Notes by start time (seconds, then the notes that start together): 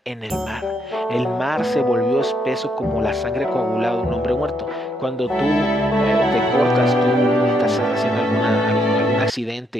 0.30 D2 F#3, triangle
0.62 G3
0.92 A3 F#4 A4 D5
1.25 F#3
1.56 A2 B3
2.20 A3 F#4 A4 D5
2.81 D2 G3
3.44 F#3 E4 B4 E5
4.06 D2 E3
4.68 E4 B4 E5
5.29 C#2 F#3 E4 A4 E5
5.61 G3
5.91 A3 E4 A4 E5
6.22 F#3 F#5
6.53 B2 B3 D4 G4 G5
7.16 G3 D4 G4 G5
7.48 F#5
7.79 A2 E3 C#4 A4 E5
8.41 C#5
8.74 D5
9.06 E5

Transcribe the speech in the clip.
en el mar. El mar se volvió espeso como la sangre coagulada de un hombre muerto. Cuando tú eh, te cortas, tú estás haciendo algún accidente